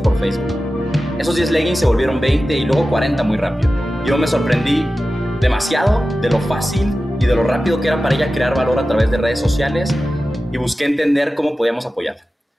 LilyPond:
<<
  \new Staff \with { instrumentName = "Analog polysynth" } { \time 4/4 \key d \phrygian \tempo 4 = 67 <bes ees' f' d''>8. <bes ees' f' d''>8. <a d' f' c''>2 r8 | <bes d' a' c''>8. <bes d' a' c''>16 r8 <bes f' g' d''>2~ <bes f' g' d''>8 | <bes ees' f' d''>8. <bes ees' f' d''>8. <a d' f' c''>2 r8 | }
  \new Staff \with { instrumentName = "Tenor saxophone" } { \time 4/4 \key d \phrygian bes4 r8 d'8 c'4 d'4 | f'8 a'8 g'8 f'8 g'4. r8 | r1 | }
  \new Staff \with { instrumentName = "Ambient pad" } { \time 4/4 \key d \phrygian << { <ees bes f' d''>4. f2 a'8~ | a'2 <bes g'>2 | <ees f' d''>4. f2 <d' a'>8 | } \\ { r4. c2~ c8~ | c2 f2 | r4. c2~ c8 | } >> }
  \new Staff \with { instrumentName = "Slap bass" } { \clef bass \time 4/4 \key d \phrygian c,8 c,4 d,4 d,4 bes,,8~ | bes,,8 bes,,4. r8 g,,8 g,,8 c,8~ | c,8 c,4 d,4 d,4 bes,,8 | }
  \new DrumStaff \with { instrumentName = "Drums" } \drummode { \time 4/4 <hh bd>8 hh8 <hh sn>8 hh8 <hh bd>8 <hh bd>16 hh16 <hh sn>8 hh8 | <hh bd>8 hh8 <hh sn>8 hh8 <hh bd>8 <hh bd>16 hh16 <hh sn>8 <hh bd>8 | <hh bd>8 hh8 <hh sn>8 hh8 <hh bd>8 <hh bd>16 hh16 <hh sn>8 hh8 | }
>>